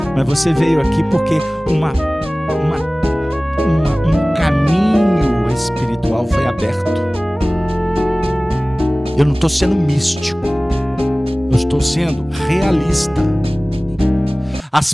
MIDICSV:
0, 0, Header, 1, 6, 480
1, 0, Start_track
1, 0, Tempo, 548446
1, 729, Time_signature, 4, 2, 24, 8
1, 12780, End_track
2, 0, Start_track
2, 0, Title_t, "Grand piano"
2, 0, Program_c, 0, 0
2, 879, Control_c, 0, 64, 127
2, 975, Note_on_c, 0, 72, 51
2, 1907, Note_off_c, 0, 72, 0
2, 2170, Note_on_c, 0, 75, 43
2, 2661, Control_c, 0, 64, 0
2, 2793, Control_c, 0, 64, 127
2, 2854, Note_off_c, 0, 75, 0
2, 3130, Note_on_c, 0, 73, 58
2, 3621, Control_c, 0, 64, 0
2, 3770, Control_c, 0, 64, 127
2, 3814, Note_off_c, 0, 73, 0
2, 4320, Note_on_c, 0, 74, 54
2, 4579, Control_c, 0, 64, 0
2, 4743, Control_c, 0, 64, 127
2, 4770, Note_off_c, 0, 74, 0
2, 5999, Note_on_c, 0, 75, 48
2, 6497, Control_c, 0, 64, 0
2, 6687, Note_off_c, 0, 75, 0
2, 12780, End_track
3, 0, Start_track
3, 0, Title_t, "Flugelhorn"
3, 0, Program_c, 1, 56
3, 40, Note_on_c, 1, 61, 69
3, 141, Note_off_c, 1, 61, 0
3, 286, Note_on_c, 1, 67, 84
3, 492, Note_off_c, 1, 67, 0
3, 525, Note_on_c, 1, 70, 91
3, 996, Note_on_c, 1, 72, 78
3, 1009, Note_off_c, 1, 70, 0
3, 1467, Note_off_c, 1, 72, 0
3, 1732, Note_on_c, 1, 75, 91
3, 1973, Note_on_c, 1, 73, 75
3, 1987, Note_off_c, 1, 75, 0
3, 2212, Note_on_c, 1, 68, 83
3, 2225, Note_off_c, 1, 73, 0
3, 2452, Note_on_c, 1, 71, 83
3, 2466, Note_off_c, 1, 68, 0
3, 2914, Note_on_c, 1, 73, 97
3, 2927, Note_off_c, 1, 71, 0
3, 3314, Note_on_c, 1, 75, 76
3, 3327, Note_off_c, 1, 73, 0
3, 3403, Note_on_c, 1, 73, 76
3, 3417, Note_off_c, 1, 75, 0
3, 3473, Note_on_c, 1, 71, 86
3, 3486, Note_off_c, 1, 73, 0
3, 3558, Note_on_c, 1, 73, 74
3, 3571, Note_off_c, 1, 71, 0
3, 3622, Note_on_c, 1, 76, 108
3, 3635, Note_off_c, 1, 73, 0
3, 3864, Note_on_c, 1, 74, 95
3, 3877, Note_off_c, 1, 76, 0
3, 4101, Note_on_c, 1, 66, 81
3, 4114, Note_off_c, 1, 74, 0
3, 4349, Note_on_c, 1, 68, 88
3, 4362, Note_off_c, 1, 66, 0
3, 4820, Note_on_c, 1, 70, 78
3, 4833, Note_off_c, 1, 68, 0
3, 5298, Note_off_c, 1, 70, 0
3, 5537, Note_on_c, 1, 73, 108
3, 5725, Note_off_c, 1, 73, 0
3, 5725, Note_on_c, 1, 73, 66
3, 5788, Note_on_c, 1, 71, 93
3, 5801, Note_off_c, 1, 73, 0
3, 6263, Note_on_c, 1, 68, 77
3, 6276, Note_off_c, 1, 71, 0
3, 6446, Note_on_c, 1, 70, 58
3, 6459, Note_off_c, 1, 68, 0
3, 6520, Note_on_c, 1, 69, 94
3, 6534, Note_off_c, 1, 70, 0
3, 8183, Note_off_c, 1, 69, 0
3, 8928, Note_on_c, 1, 68, 60
3, 9132, Note_off_c, 1, 68, 0
3, 9157, Note_on_c, 1, 65, 64
3, 9827, Note_off_c, 1, 65, 0
3, 10842, Note_on_c, 1, 69, 82
3, 11048, Note_off_c, 1, 69, 0
3, 11065, Note_on_c, 1, 68, 75
3, 11740, Note_off_c, 1, 68, 0
3, 12780, End_track
4, 0, Start_track
4, 0, Title_t, "Nylon-string guitar"
4, 0, Program_c, 2, 24
4, 0, Note_on_c, 2, 51, 53
4, 0, Note_on_c, 2, 55, 50
4, 0, Note_on_c, 2, 61, 53
4, 0, Note_on_c, 2, 65, 61
4, 248, Note_off_c, 2, 55, 0
4, 248, Note_off_c, 2, 61, 0
4, 251, Note_off_c, 2, 65, 0
4, 487, Note_on_c, 2, 60, 71
4, 495, Note_on_c, 2, 67, 59
4, 499, Note_on_c, 2, 70, 62
4, 704, Note_off_c, 2, 51, 0
4, 735, Note_on_c, 2, 56, 50
4, 1170, Note_off_c, 2, 60, 0
4, 1174, Note_off_c, 2, 67, 0
4, 1176, Note_off_c, 2, 70, 0
4, 1451, Note_on_c, 2, 60, 50
4, 1458, Note_on_c, 2, 67, 55
4, 1458, Note_on_c, 2, 70, 60
4, 1668, Note_off_c, 2, 56, 0
4, 1699, Note_on_c, 2, 51, 52
4, 2132, Note_off_c, 2, 60, 0
4, 2134, Note_off_c, 2, 70, 0
4, 2135, Note_off_c, 2, 67, 0
4, 2172, Note_on_c, 2, 60, 49
4, 2177, Note_on_c, 2, 67, 56
4, 2178, Note_on_c, 2, 70, 61
4, 2480, Note_off_c, 2, 60, 0
4, 2482, Note_off_c, 2, 67, 0
4, 2482, Note_off_c, 2, 70, 0
4, 2630, Note_off_c, 2, 51, 0
4, 2653, Note_on_c, 2, 49, 47
4, 2654, Note_on_c, 2, 59, 56
4, 2659, Note_on_c, 2, 64, 44
4, 2659, Note_on_c, 2, 68, 55
4, 2960, Note_off_c, 2, 59, 0
4, 2962, Note_off_c, 2, 68, 0
4, 2963, Note_off_c, 2, 64, 0
4, 3131, Note_on_c, 2, 59, 56
4, 3136, Note_on_c, 2, 64, 55
4, 3140, Note_on_c, 2, 68, 53
4, 3587, Note_off_c, 2, 49, 0
4, 3591, Note_off_c, 2, 59, 0
4, 3593, Note_off_c, 2, 64, 0
4, 3595, Note_off_c, 2, 68, 0
4, 3605, Note_on_c, 2, 42, 57
4, 3605, Note_on_c, 2, 52, 53
4, 3610, Note_on_c, 2, 58, 57
4, 3614, Note_on_c, 2, 62, 64
4, 3807, Note_off_c, 2, 52, 0
4, 3811, Note_off_c, 2, 58, 0
4, 3813, Note_off_c, 2, 62, 0
4, 3833, Note_on_c, 2, 52, 61
4, 3839, Note_on_c, 2, 58, 56
4, 3841, Note_on_c, 2, 62, 62
4, 4283, Note_off_c, 2, 52, 0
4, 4284, Note_off_c, 2, 58, 0
4, 4286, Note_off_c, 2, 62, 0
4, 4314, Note_on_c, 2, 58, 59
4, 4318, Note_on_c, 2, 63, 69
4, 4321, Note_on_c, 2, 65, 66
4, 4543, Note_off_c, 2, 42, 0
4, 4548, Note_on_c, 2, 47, 46
4, 5242, Note_off_c, 2, 58, 0
4, 5244, Note_off_c, 2, 63, 0
4, 5246, Note_off_c, 2, 65, 0
4, 5282, Note_on_c, 2, 58, 63
4, 5286, Note_on_c, 2, 63, 60
4, 5287, Note_on_c, 2, 65, 60
4, 5493, Note_off_c, 2, 47, 0
4, 5510, Note_on_c, 2, 42, 56
4, 5966, Note_off_c, 2, 63, 0
4, 5967, Note_off_c, 2, 58, 0
4, 5969, Note_off_c, 2, 65, 0
4, 6002, Note_on_c, 2, 58, 55
4, 6011, Note_on_c, 2, 63, 57
4, 6012, Note_on_c, 2, 65, 67
4, 6446, Note_off_c, 2, 58, 0
4, 6450, Note_off_c, 2, 65, 0
4, 6451, Note_off_c, 2, 63, 0
4, 6454, Note_off_c, 2, 42, 0
4, 6481, Note_on_c, 2, 53, 48
4, 6483, Note_on_c, 2, 57, 48
4, 6487, Note_on_c, 2, 63, 54
4, 6493, Note_on_c, 2, 66, 62
4, 6925, Note_off_c, 2, 57, 0
4, 6928, Note_off_c, 2, 63, 0
4, 6931, Note_off_c, 2, 66, 0
4, 6969, Note_on_c, 2, 57, 53
4, 6974, Note_on_c, 2, 63, 52
4, 6978, Note_on_c, 2, 66, 64
4, 7420, Note_off_c, 2, 53, 0
4, 7454, Note_on_c, 2, 48, 59
4, 7649, Note_off_c, 2, 57, 0
4, 7652, Note_off_c, 2, 63, 0
4, 7653, Note_off_c, 2, 66, 0
4, 7695, Note_on_c, 2, 57, 57
4, 7701, Note_on_c, 2, 63, 60
4, 7702, Note_on_c, 2, 66, 69
4, 8372, Note_off_c, 2, 57, 0
4, 8374, Note_off_c, 2, 63, 0
4, 8375, Note_off_c, 2, 66, 0
4, 8386, Note_off_c, 2, 48, 0
4, 8406, Note_on_c, 2, 53, 53
4, 8409, Note_on_c, 2, 60, 47
4, 8411, Note_on_c, 2, 63, 51
4, 8416, Note_on_c, 2, 68, 50
4, 9089, Note_off_c, 2, 60, 0
4, 9089, Note_off_c, 2, 63, 0
4, 9093, Note_off_c, 2, 68, 0
4, 9122, Note_on_c, 2, 60, 61
4, 9132, Note_on_c, 2, 63, 58
4, 9137, Note_on_c, 2, 68, 64
4, 9342, Note_off_c, 2, 53, 0
4, 9363, Note_on_c, 2, 48, 57
4, 9565, Note_off_c, 2, 60, 0
4, 9571, Note_off_c, 2, 63, 0
4, 9572, Note_off_c, 2, 68, 0
4, 9611, Note_on_c, 2, 60, 60
4, 9617, Note_on_c, 2, 63, 59
4, 9622, Note_on_c, 2, 68, 60
4, 10050, Note_off_c, 2, 60, 0
4, 10052, Note_off_c, 2, 63, 0
4, 10055, Note_off_c, 2, 68, 0
4, 10089, Note_on_c, 2, 60, 64
4, 10094, Note_on_c, 2, 65, 63
4, 10098, Note_on_c, 2, 69, 65
4, 10300, Note_off_c, 2, 48, 0
4, 10328, Note_on_c, 2, 50, 50
4, 11009, Note_off_c, 2, 60, 0
4, 11011, Note_off_c, 2, 65, 0
4, 11013, Note_off_c, 2, 69, 0
4, 11040, Note_on_c, 2, 53, 51
4, 11046, Note_on_c, 2, 59, 56
4, 11052, Note_on_c, 2, 63, 64
4, 11263, Note_off_c, 2, 50, 0
4, 11289, Note_on_c, 2, 49, 56
4, 11484, Note_off_c, 2, 53, 0
4, 11488, Note_off_c, 2, 59, 0
4, 11488, Note_off_c, 2, 63, 0
4, 11517, Note_on_c, 2, 53, 56
4, 11521, Note_on_c, 2, 59, 57
4, 11526, Note_on_c, 2, 63, 67
4, 12203, Note_off_c, 2, 53, 0
4, 12205, Note_off_c, 2, 59, 0
4, 12206, Note_off_c, 2, 63, 0
4, 12223, Note_off_c, 2, 49, 0
4, 12247, Note_on_c, 2, 48, 54
4, 12252, Note_on_c, 2, 55, 51
4, 12252, Note_on_c, 2, 58, 49
4, 12257, Note_on_c, 2, 63, 57
4, 12780, Note_off_c, 2, 48, 0
4, 12780, Note_off_c, 2, 55, 0
4, 12780, Note_off_c, 2, 58, 0
4, 12780, Note_off_c, 2, 63, 0
4, 12780, End_track
5, 0, Start_track
5, 0, Title_t, "Upright bass"
5, 0, Program_c, 3, 32
5, 16, Note_on_c, 3, 34, 68
5, 698, Note_off_c, 3, 34, 0
5, 734, Note_on_c, 3, 32, 84
5, 1417, Note_off_c, 3, 32, 0
5, 1455, Note_on_c, 3, 39, 92
5, 1675, Note_off_c, 3, 39, 0
5, 1696, Note_on_c, 3, 39, 84
5, 1916, Note_off_c, 3, 39, 0
5, 1936, Note_on_c, 3, 39, 79
5, 2617, Note_off_c, 3, 39, 0
5, 2652, Note_on_c, 3, 37, 92
5, 3335, Note_off_c, 3, 37, 0
5, 3369, Note_on_c, 3, 32, 83
5, 3592, Note_off_c, 3, 32, 0
5, 3607, Note_on_c, 3, 42, 96
5, 3831, Note_off_c, 3, 42, 0
5, 3854, Note_on_c, 3, 38, 80
5, 4536, Note_off_c, 3, 38, 0
5, 4559, Note_on_c, 3, 35, 97
5, 5248, Note_off_c, 3, 35, 0
5, 5280, Note_on_c, 3, 42, 90
5, 5507, Note_off_c, 3, 42, 0
5, 5521, Note_on_c, 3, 42, 98
5, 5747, Note_off_c, 3, 42, 0
5, 5755, Note_on_c, 3, 42, 78
5, 6446, Note_off_c, 3, 42, 0
5, 6483, Note_on_c, 3, 29, 97
5, 7170, Note_off_c, 3, 29, 0
5, 7205, Note_on_c, 3, 36, 87
5, 7429, Note_off_c, 3, 36, 0
5, 7441, Note_on_c, 3, 36, 84
5, 7667, Note_off_c, 3, 36, 0
5, 7688, Note_on_c, 3, 36, 75
5, 8372, Note_off_c, 3, 36, 0
5, 8407, Note_on_c, 3, 41, 84
5, 9091, Note_off_c, 3, 41, 0
5, 9128, Note_on_c, 3, 36, 78
5, 9350, Note_off_c, 3, 36, 0
5, 9371, Note_on_c, 3, 36, 81
5, 9591, Note_off_c, 3, 36, 0
5, 9604, Note_on_c, 3, 36, 79
5, 10290, Note_off_c, 3, 36, 0
5, 10322, Note_on_c, 3, 38, 83
5, 11009, Note_off_c, 3, 38, 0
5, 11043, Note_on_c, 3, 36, 88
5, 11268, Note_off_c, 3, 36, 0
5, 11283, Note_on_c, 3, 37, 83
5, 11508, Note_off_c, 3, 37, 0
5, 11526, Note_on_c, 3, 32, 88
5, 12211, Note_off_c, 3, 32, 0
5, 12241, Note_on_c, 3, 36, 84
5, 12780, Note_off_c, 3, 36, 0
5, 12780, End_track
6, 0, Start_track
6, 0, Title_t, "Drums"
6, 12, Note_on_c, 9, 38, 22
6, 99, Note_off_c, 9, 38, 0
6, 249, Note_on_c, 9, 37, 54
6, 249, Note_on_c, 9, 38, 23
6, 337, Note_off_c, 9, 37, 0
6, 337, Note_off_c, 9, 38, 0
6, 490, Note_on_c, 9, 36, 24
6, 491, Note_on_c, 9, 38, 23
6, 578, Note_off_c, 9, 36, 0
6, 579, Note_off_c, 9, 38, 0
6, 732, Note_on_c, 9, 36, 60
6, 732, Note_on_c, 9, 38, 22
6, 820, Note_off_c, 9, 36, 0
6, 820, Note_off_c, 9, 38, 0
6, 973, Note_on_c, 9, 38, 23
6, 1061, Note_off_c, 9, 38, 0
6, 1219, Note_on_c, 9, 37, 68
6, 1219, Note_on_c, 9, 38, 24
6, 1307, Note_off_c, 9, 37, 0
6, 1307, Note_off_c, 9, 38, 0
6, 1455, Note_on_c, 9, 36, 24
6, 1467, Note_on_c, 9, 38, 24
6, 1543, Note_off_c, 9, 36, 0
6, 1554, Note_off_c, 9, 38, 0
6, 1696, Note_on_c, 9, 36, 61
6, 1700, Note_on_c, 9, 38, 24
6, 1783, Note_off_c, 9, 36, 0
6, 1787, Note_off_c, 9, 38, 0
6, 1940, Note_on_c, 9, 37, 55
6, 1940, Note_on_c, 9, 38, 20
6, 2027, Note_off_c, 9, 37, 0
6, 2027, Note_off_c, 9, 38, 0
6, 2181, Note_on_c, 9, 38, 24
6, 2268, Note_off_c, 9, 38, 0
6, 2410, Note_on_c, 9, 36, 25
6, 2416, Note_on_c, 9, 38, 24
6, 2498, Note_off_c, 9, 36, 0
6, 2503, Note_off_c, 9, 38, 0
6, 2650, Note_on_c, 9, 36, 56
6, 2652, Note_on_c, 9, 37, 57
6, 2652, Note_on_c, 9, 38, 24
6, 2737, Note_off_c, 9, 36, 0
6, 2739, Note_off_c, 9, 37, 0
6, 2739, Note_off_c, 9, 38, 0
6, 2890, Note_on_c, 9, 38, 25
6, 2977, Note_off_c, 9, 38, 0
6, 3134, Note_on_c, 9, 38, 24
6, 3221, Note_off_c, 9, 38, 0
6, 3365, Note_on_c, 9, 36, 26
6, 3369, Note_on_c, 9, 37, 59
6, 3369, Note_on_c, 9, 38, 24
6, 3452, Note_off_c, 9, 36, 0
6, 3457, Note_off_c, 9, 37, 0
6, 3457, Note_off_c, 9, 38, 0
6, 3604, Note_on_c, 9, 36, 60
6, 3607, Note_on_c, 9, 38, 25
6, 3691, Note_off_c, 9, 36, 0
6, 3694, Note_off_c, 9, 38, 0
6, 3844, Note_on_c, 9, 38, 23
6, 3931, Note_off_c, 9, 38, 0
6, 4084, Note_on_c, 9, 37, 57
6, 4084, Note_on_c, 9, 38, 25
6, 4171, Note_off_c, 9, 37, 0
6, 4171, Note_off_c, 9, 38, 0
6, 4320, Note_on_c, 9, 36, 20
6, 4322, Note_on_c, 9, 38, 21
6, 4407, Note_off_c, 9, 36, 0
6, 4410, Note_off_c, 9, 38, 0
6, 4558, Note_on_c, 9, 36, 56
6, 4561, Note_on_c, 9, 38, 24
6, 4646, Note_off_c, 9, 36, 0
6, 4648, Note_off_c, 9, 38, 0
6, 4801, Note_on_c, 9, 38, 24
6, 4889, Note_off_c, 9, 38, 0
6, 5042, Note_on_c, 9, 37, 65
6, 5042, Note_on_c, 9, 38, 25
6, 5130, Note_off_c, 9, 37, 0
6, 5130, Note_off_c, 9, 38, 0
6, 5279, Note_on_c, 9, 36, 23
6, 5286, Note_on_c, 9, 38, 24
6, 5367, Note_off_c, 9, 36, 0
6, 5374, Note_off_c, 9, 38, 0
6, 5519, Note_on_c, 9, 36, 61
6, 5523, Note_on_c, 9, 38, 24
6, 5607, Note_off_c, 9, 36, 0
6, 5610, Note_off_c, 9, 38, 0
6, 5764, Note_on_c, 9, 37, 60
6, 5764, Note_on_c, 9, 38, 21
6, 5851, Note_off_c, 9, 37, 0
6, 5851, Note_off_c, 9, 38, 0
6, 5997, Note_on_c, 9, 38, 22
6, 6084, Note_off_c, 9, 38, 0
6, 6241, Note_on_c, 9, 36, 22
6, 6244, Note_on_c, 9, 38, 23
6, 6328, Note_off_c, 9, 36, 0
6, 6332, Note_off_c, 9, 38, 0
6, 6482, Note_on_c, 9, 36, 54
6, 6482, Note_on_c, 9, 37, 62
6, 6482, Note_on_c, 9, 38, 25
6, 6569, Note_off_c, 9, 37, 0
6, 6569, Note_off_c, 9, 38, 0
6, 6570, Note_off_c, 9, 36, 0
6, 6722, Note_on_c, 9, 38, 21
6, 6809, Note_off_c, 9, 38, 0
6, 6960, Note_on_c, 9, 38, 26
6, 7047, Note_off_c, 9, 38, 0
6, 7200, Note_on_c, 9, 37, 62
6, 7200, Note_on_c, 9, 38, 23
6, 7201, Note_on_c, 9, 36, 25
6, 7287, Note_off_c, 9, 37, 0
6, 7287, Note_off_c, 9, 38, 0
6, 7289, Note_off_c, 9, 36, 0
6, 7440, Note_on_c, 9, 38, 27
6, 7442, Note_on_c, 9, 36, 56
6, 7528, Note_off_c, 9, 38, 0
6, 7529, Note_off_c, 9, 36, 0
6, 7687, Note_on_c, 9, 38, 25
6, 7774, Note_off_c, 9, 38, 0
6, 7925, Note_on_c, 9, 37, 62
6, 7925, Note_on_c, 9, 38, 25
6, 8012, Note_off_c, 9, 37, 0
6, 8012, Note_off_c, 9, 38, 0
6, 8167, Note_on_c, 9, 36, 25
6, 8174, Note_on_c, 9, 38, 25
6, 8254, Note_off_c, 9, 36, 0
6, 8262, Note_off_c, 9, 38, 0
6, 8406, Note_on_c, 9, 36, 60
6, 8408, Note_on_c, 9, 38, 23
6, 8493, Note_off_c, 9, 36, 0
6, 8495, Note_off_c, 9, 38, 0
6, 8650, Note_on_c, 9, 38, 23
6, 8737, Note_off_c, 9, 38, 0
6, 8894, Note_on_c, 9, 37, 64
6, 8894, Note_on_c, 9, 38, 26
6, 8982, Note_off_c, 9, 37, 0
6, 8982, Note_off_c, 9, 38, 0
6, 9128, Note_on_c, 9, 36, 23
6, 9138, Note_on_c, 9, 38, 22
6, 9215, Note_off_c, 9, 36, 0
6, 9225, Note_off_c, 9, 38, 0
6, 9368, Note_on_c, 9, 36, 61
6, 9371, Note_on_c, 9, 38, 27
6, 9455, Note_off_c, 9, 36, 0
6, 9458, Note_off_c, 9, 38, 0
6, 9610, Note_on_c, 9, 37, 54
6, 9610, Note_on_c, 9, 38, 22
6, 9698, Note_off_c, 9, 37, 0
6, 9698, Note_off_c, 9, 38, 0
6, 9853, Note_on_c, 9, 38, 22
6, 9940, Note_off_c, 9, 38, 0
6, 10083, Note_on_c, 9, 36, 22
6, 10084, Note_on_c, 9, 38, 22
6, 10170, Note_off_c, 9, 36, 0
6, 10172, Note_off_c, 9, 38, 0
6, 10321, Note_on_c, 9, 36, 62
6, 10323, Note_on_c, 9, 37, 54
6, 10323, Note_on_c, 9, 38, 23
6, 10409, Note_off_c, 9, 36, 0
6, 10410, Note_off_c, 9, 37, 0
6, 10410, Note_off_c, 9, 38, 0
6, 10567, Note_on_c, 9, 38, 23
6, 10654, Note_off_c, 9, 38, 0
6, 10808, Note_on_c, 9, 38, 26
6, 10895, Note_off_c, 9, 38, 0
6, 11040, Note_on_c, 9, 37, 59
6, 11040, Note_on_c, 9, 38, 26
6, 11041, Note_on_c, 9, 36, 25
6, 11127, Note_off_c, 9, 37, 0
6, 11127, Note_off_c, 9, 38, 0
6, 11128, Note_off_c, 9, 36, 0
6, 11282, Note_on_c, 9, 36, 63
6, 11287, Note_on_c, 9, 38, 24
6, 11369, Note_off_c, 9, 36, 0
6, 11374, Note_off_c, 9, 38, 0
6, 11524, Note_on_c, 9, 38, 23
6, 11612, Note_off_c, 9, 38, 0
6, 11763, Note_on_c, 9, 37, 59
6, 11763, Note_on_c, 9, 38, 25
6, 11851, Note_off_c, 9, 37, 0
6, 11851, Note_off_c, 9, 38, 0
6, 11999, Note_on_c, 9, 36, 23
6, 12003, Note_on_c, 9, 38, 21
6, 12087, Note_off_c, 9, 36, 0
6, 12090, Note_off_c, 9, 38, 0
6, 12241, Note_on_c, 9, 36, 57
6, 12245, Note_on_c, 9, 38, 24
6, 12328, Note_off_c, 9, 36, 0
6, 12332, Note_off_c, 9, 38, 0
6, 12483, Note_on_c, 9, 38, 23
6, 12571, Note_off_c, 9, 38, 0
6, 12726, Note_on_c, 9, 37, 65
6, 12726, Note_on_c, 9, 38, 26
6, 12780, Note_off_c, 9, 37, 0
6, 12780, Note_off_c, 9, 38, 0
6, 12780, End_track
0, 0, End_of_file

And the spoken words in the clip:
mas você veio aqui porque uma, uma, uma, um caminho espiritual foi aberto. Eu não estou sendo místico, eu estou sendo realista. As